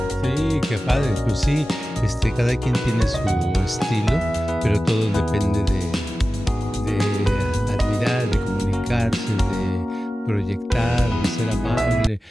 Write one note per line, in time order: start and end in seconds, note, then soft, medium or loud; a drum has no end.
0.00 0.15 C#4 medium
0.00 0.15 F#4 medium
0.00 0.15 A#4 medium
0.00 0.16 C#5 medium
0.10 0.30 F#1 medium
0.10 1.92 A#4 medium
0.10 closed hi-hat medium
0.23 0.66 C#4 medium
0.23 0.66 F#4 medium
0.23 0.67 A#4 medium
0.23 0.67 C#5 medium
0.23 closed hi-hat soft
0.37 0.57 F#1 medium
0.37 closed hi-hat medium
0.50 closed hi-hat medium
0.63 snare loud
0.77 closed hi-hat medium
0.89 1.10 G#1 medium
0.89 1.58 C#4 medium
0.89 1.59 F#4 medium
0.89 1.59 A#4 medium
0.89 0.96 D5 medium
0.89 kick medium
0.89 closed hi-hat medium
0.97 1.62 D#5 medium
1.03 closed hi-hat medium
1.16 1.36 A#1 medium
1.16 closed hi-hat medium
1.29 closed hi-hat soft
1.43 1.68 G#5 medium
1.43 kick medium
1.43 closed hi-hat medium
1.56 closed hi-hat soft
1.70 1.94 A#5 medium
1.70 snare loud
1.83 closed hi-hat medium
1.96 2.16 A#1 medium
1.96 2.21 D#5 medium
1.96 closed hi-hat medium
2.09 closed hi-hat soft
2.22 2.42 B1 medium
2.22 2.98 B2 medium
2.22 2.48 D#4 medium
2.22 2.49 F#4 medium
2.22 2.49 G#4 medium
2.22 2.49 B4 medium
2.22 kick loud
2.22 closed hi-hat medium
2.36 closed hi-hat soft
2.49 2.69 B1 medium
2.49 closed hi-hat medium
2.62 3.23 D#4 medium
2.62 3.23 F#4 medium
2.62 3.23 G#4 medium
2.62 3.23 A#4 medium
2.62 closed hi-hat medium
2.73 3.02 B4 medium
2.73 snare loud
2.88 closed hi-hat medium
3.00 3.22 C#2 medium
3.00 3.15 C#5 medium
3.00 kick medium
3.00 closed hi-hat medium
3.14 3.28 D#5 medium
3.14 closed hi-hat soft
3.27 3.48 D#2 medium
3.27 3.82 F#5 medium
3.27 closed hi-hat medium
3.41 closed hi-hat soft
3.54 4.07 D#4 medium
3.54 4.07 F#4 medium
3.54 4.07 G#4 medium
3.54 4.07 A#4 medium
3.54 kick medium
3.54 closed hi-hat medium
3.68 closed hi-hat soft
3.80 4.08 G#5 medium
3.80 snare loud
3.95 closed hi-hat medium
4.07 4.28 E2 medium
4.07 4.84 E3 medium
4.07 4.40 B3 medium
4.07 4.40 E4 medium
4.07 4.40 G#4 medium
4.07 4.41 B4 medium
4.07 4.57 E5 loud
4.07 kick loud
4.07 closed hi-hat medium
4.21 closed hi-hat soft
4.34 4.55 E2 medium
4.34 closed hi-hat medium
4.48 4.91 B3 medium
4.48 4.91 E4 medium
4.48 4.91 G#4 medium
4.48 4.92 B4 medium
4.48 closed hi-hat soft
4.61 4.81 E2 medium
4.61 closed hi-hat medium
4.75 closed hi-hat soft
4.87 snare loud
5.01 closed hi-hat medium
5.14 5.34 D#2 medium
5.14 5.83 B3 medium
5.14 5.84 E4 medium
5.14 5.84 G#4 medium
5.14 5.84 B4 medium
5.14 closed hi-hat medium
5.28 closed hi-hat medium
5.41 5.61 E2 medium
5.41 closed hi-hat medium
5.54 closed hi-hat soft
5.67 kick medium
5.67 closed hi-hat medium
5.81 closed hi-hat medium
5.94 snare loud
6.07 closed hi-hat medium
6.20 6.40 G1 medium
6.20 kick medium
6.20 closed hi-hat medium
6.34 closed hi-hat soft
6.46 6.67 G#1 loud
6.46 7.23 G#2 medium
6.46 6.73 B3 medium
6.46 6.73 D#4 medium
6.46 6.73 F#4 medium
6.46 6.73 G#4 loud
6.46 kick loud
6.46 closed hi-hat medium
6.61 closed hi-hat soft
6.73 6.93 G#1 loud
6.73 closed hi-hat medium
6.87 6.93 A#3 medium
6.87 7.48 D#4 medium
6.87 7.48 F#4 medium
6.87 7.48 A#4 medium
6.87 closed hi-hat medium
6.93 7.51 B3 medium
7.00 7.27 G#4 medium
7.00 snare loud
7.14 closed hi-hat medium
7.26 7.47 B1 medium
7.26 7.81 B4 loud
7.26 kick medium
7.26 closed hi-hat medium
7.40 closed hi-hat soft
7.54 7.73 G#1 medium
7.54 closed hi-hat medium
7.67 closed hi-hat soft
7.79 8.32 B3 medium
7.79 8.32 D#4 medium
7.79 8.32 F#4 medium
7.79 8.32 B4 medium
7.79 8.04 D#5 medium
7.79 kick medium
7.79 closed hi-hat medium
7.93 closed hi-hat medium
8.05 8.33 G#4 medium
8.05 snare loud
8.20 closed hi-hat medium
8.32 8.53 F#1 medium
8.32 8.65 A#3 medium
8.32 8.65 C#4 medium
8.32 8.65 F#4 medium
8.32 10.41 A#4 medium
8.32 8.65 A#4 medium
8.32 kick loud
8.32 closed hi-hat medium
8.46 closed hi-hat soft
8.60 8.79 F#1 medium
8.60 closed hi-hat medium
8.72 9.16 A#3 medium
8.72 9.16 C#4 medium
8.72 9.16 F#4 medium
8.72 9.16 A#4 medium
8.72 closed hi-hat soft
8.86 9.06 F#1 medium
8.86 closed hi-hat medium
9.00 closed hi-hat medium
9.13 snare loud
9.27 closed hi-hat medium
9.38 9.59 F#1 medium
9.38 10.08 A#3 medium
9.38 10.08 C#4 medium
9.38 10.08 F#4 medium
9.38 10.08 A#4 medium
9.38 kick medium
9.38 closed hi-hat medium
9.53 closed hi-hat soft
10.70 10.92 E1 medium
10.70 12.07 B2 medium
10.70 11.48 E3 medium
10.70 12.07 E3 medium
10.70 12.07 G#3 medium
10.70 10.98 B3 medium
10.70 10.98 E4 medium
10.70 12.07 E4 medium
10.70 10.98 G#4 medium
10.70 12.07 G#4 medium
10.70 11.73 B4 medium
10.70 10.98 B4 medium
10.70 kick loud
10.70 crash medium
10.98 11.18 E1 medium
10.98 kick medium
10.98 closed hi-hat medium
11.11 11.46 B3 medium
11.11 11.46 E4 medium
11.11 11.46 G#4 medium
11.11 11.46 B4 medium
11.24 snare loud
11.24 closed hi-hat medium
11.38 closed hi-hat medium
11.51 11.71 G#1 medium
11.51 closed hi-hat medium
11.64 11.91 B3 medium
11.64 11.91 E4 medium
11.64 11.91 G#4 medium
11.64 11.91 C#5 medium
11.77 11.98 B1 medium
11.77 12.07 E5 loud
11.77 closed hi-hat medium
11.91 closed hi-hat soft